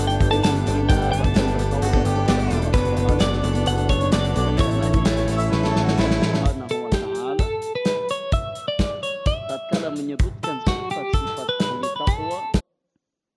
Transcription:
Already playing: picked electric bass G1, tonewheel organ A3 B3 G4
0.07 steel-string acoustic guitar B3 D4 A4, clean electric guitar G5, closed hi-hat
0.20 picked electric bass G1, kick, closed hi-hat
0.31 steel-string acoustic guitar B3 D4 A4, clean electric guitar A5, closed hi-hat
0.43 picked electric bass G1, steel-string acoustic guitar G3 B3 D4 A4, clean electric guitar A5, snare, closed hi-hat
0.55 closed hi-hat
0.66 picked electric bass G1, steel-string acoustic guitar G3 B3 D4 A4, closed hi-hat
0.77 steel-string acoustic guitar B3 D4 A4
0.89 picked electric bass G1, steel-string acoustic guitar G3 B3 D4 A4, clean electric guitar G5, kick, closed hi-hat
1.02 closed hi-hat
1.12 picked electric bass G1, clean electric guitar A5, closed hi-hat
1.23 steel-string acoustic guitar B3 D4 A4, kick, closed hi-hat
1.34 picked electric bass G1, steel-string acoustic guitar G3 B3 D4 A4, snare, closed hi-hat
1.48 snare, closed hi-hat
1.58 picked electric bass G1, steel-string acoustic guitar G3 B3 D4 A4, closed hi-hat
1.71 closed hi-hat
1.82 picked electric bass G1, harmonica F#4, closed hi-hat
1.93 steel-string acoustic guitar B3 D4 A4, kick
2.05 picked electric bass G1, harmonica G4, closed hi-hat
2.15 steel-string acoustic guitar B3 D4 A4
2.28 picked electric bass G1, steel-string acoustic guitar G3 B3 D4 A4, harmonica G4, snare, closed hi-hat
2.39 closed hi-hat
2.50 picked electric bass E1, steel-string acoustic guitar G3 B3 D4 A4, closed hi-hat
2.62 steel-string acoustic guitar B3 D4 A4, closed hi-hat
2.73 picked electric bass F#1, steel-string acoustic guitar F#3 B3 D4 A4, tonewheel organ B3 D4 F#4, clean electric guitar B4, kick, closed hi-hat
2.85 closed hi-hat
2.97 picked electric bass F#1, closed hi-hat
3.08 steel-string acoustic guitar B3 D4 A4, kick, closed hi-hat
3.19 picked electric bass F#1, steel-string acoustic guitar F#3 B3 D4 A4, clean electric guitar D5, snare, closed hi-hat
3.33 snare
3.41 picked electric bass F#1, steel-string acoustic guitar F#3 B3 D4 A4, closed hi-hat
3.53 steel-string acoustic guitar B3 D4 A4, closed hi-hat
3.66 picked electric bass F#1, clean electric guitar F#5, closed hi-hat
3.75 steel-string acoustic guitar B3 D4 A4, closed hi-hat
3.89 picked electric bass F#1, clean electric guitar C#5, kick, closed hi-hat
4.00 steel-string acoustic guitar B3 D4 A4, closed hi-hat
4.11 picked electric bass F#1, steel-string acoustic guitar F#3 B3 D4 A4, clean electric guitar D5, snare, closed hi-hat
4.24 closed hi-hat
4.34 picked electric bass B1, steel-string acoustic guitar F#3 B3 D4 A4, closed hi-hat
4.46 steel-string acoustic guitar B3 D4 A4
4.56 picked electric bass A1, steel-string acoustic guitar A2 A3 C#4 E4 A4, tonewheel organ A3 E4 C#5, kick, closed hi-hat
4.61 clean electric guitar C#5
4.71 closed hi-hat
4.82 picked electric bass A1, closed hi-hat
4.93 steel-string acoustic guitar C#4 E4 A4, kick, closed hi-hat
5.05 picked electric bass A1, steel-string acoustic guitar A2 A3 C#4 E4 A4, snare, closed hi-hat
5.17 snare, closed hi-hat
5.28 picked electric bass A1, steel-string acoustic guitar A3 C#4 E4 A4, closed hi-hat
5.37 harmonica E5, closed hi-hat
5.52 picked electric bass A1, harmonica B4, snare
5.63 steel-string acoustic guitar C#4 E4 A4, snare
5.68 harmonica A4
5.75 picked electric bass A1, snare
5.83 harmonica F#4
5.88 snare
5.98 picked electric bass A1, steel-string acoustic guitar A2 A3 C#4 E4 A4, harmonica E4, snare
6.11 snare
6.21 picked electric bass A1, steel-string acoustic guitar A3 C#4 E4 A4, snare
6.32 steel-string acoustic guitar C#4 E4 A4, snare
6.46 kick, closed hi-hat
6.69 clean electric guitar A4, closed hi-hat
6.92 clean electric guitar G4, kick, snare, closed hi-hat
7.15 closed hi-hat
7.39 clean electric guitar A4, kick, closed hi-hat
7.62 closed hi-hat
7.75 clean electric guitar B4
7.85 snare, closed hi-hat
8.09 clean electric guitar C#5, closed hi-hat
8.32 clean electric guitar E5, kick, closed hi-hat
8.55 closed hi-hat
8.68 clean electric guitar D5
8.79 kick, snare, closed hi-hat
9.03 clean electric guitar C#5, closed hi-hat
9.26 clean electric guitar E5, kick, closed hi-hat
9.49 closed hi-hat
9.73 snare, closed hi-hat
9.96 closed hi-hat
10.19 kick, closed hi-hat
10.43 clean electric guitar A4, closed hi-hat
10.66 clean electric guitar F#4, kick, snare, closed hi-hat
10.90 clean electric guitar G4, closed hi-hat
11.13 clean electric guitar A4, kick, closed hi-hat
11.26 snare
11.37 closed hi-hat
11.49 clean electric guitar B4
11.60 snare, closed hi-hat
11.83 clean electric guitar C#5, closed hi-hat
11.96 clean electric guitar B4
12.07 clean electric guitar A4, kick, closed hi-hat
12.31 closed hi-hat
12.54 kick, snare, closed hi-hat

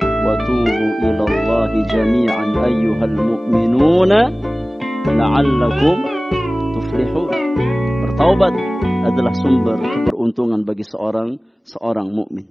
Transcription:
0.01 upright bass A1, vibraphone A3, ukulele D4 E4 G4 A4, pedal steel guitar E5
0.38 vibraphone A#3, pedal steel guitar D5
0.63 ukulele D4 G4, vibraphone E4, pedal steel guitar G5
0.67 ukulele E4 A4
1.01 upright bass E2, ukulele D4 E4 A4
1.26 upright bass A1, vibraphone C#4, ukulele C#4 G4, pedal steel guitar E5
1.30 ukulele E4 A4
1.87 vibraphone A3, pedal steel guitar C#5
1.91 ukulele C#4 E4 G4 A4
2.25 vibraphone A3, ukulele A4, pedal steel guitar D5
2.30 ukulele E4
2.54 upright bass D2, ukulele D4 F4 A4 C5
3.16 ukulele D4 F4 A4 C5
3.53 upright bass A1, ukulele D4 F4 C5
3.78 upright bass A1, ukulele D4 F4 A4 C5
4.42 ukulele D4 F4 A4 C5
4.80 vibraphone A3, pedal steel guitar C4
5.05 upright bass D2, vibraphone A3, ukulele D4 F#4 A4 C#5
5.10 pedal steel guitar D4
5.41 vibraphone D4, pedal steel guitar F#4
5.67 ukulele D4 F#4 A4 C#5, vibraphone F#4
5.71 pedal steel guitar A4
6.04 vibraphone D4, ukulele D4 F#4 C#5, pedal steel guitar F#4
6.31 upright bass A1, vibraphone C#4, pedal steel guitar F4, ukulele F#4 A4 C#5
6.50 pedal steel guitar E4
6.92 ukulele F#4 A4 C#5
7.28 vibraphone B3, ukulele D4 F#4 C#5
7.33 pedal steel guitar D4
7.56 upright bass B1, vibraphone A3, ukulele F#4 A4 B4
7.60 pedal steel guitar C#4
8.17 vibraphone F#3, pedal steel guitar B3, ukulele D4 F#4 A4 B4
8.54 vibraphone A3, ukulele F#4 A4
8.58 pedal steel guitar C#4
8.80 upright bass F#2, vibraphone F#3, ukulele D4 F#4 A4 B4
8.85 pedal steel guitar B3
9.44 ukulele D4 F#4 A4 B4
9.80 vibraphone B3, ukulele D4 F#4 A4, pedal steel guitar D4
10.06 upright bass G1, vibraphone D4, ukulele D4 B4

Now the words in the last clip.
"Wa tubu ila Allah jami'an ayyuhal mu'minuna la'allakum tuflihun." Bertaubat adalah sumber keberuntungan bagi seorang seorang mukmin.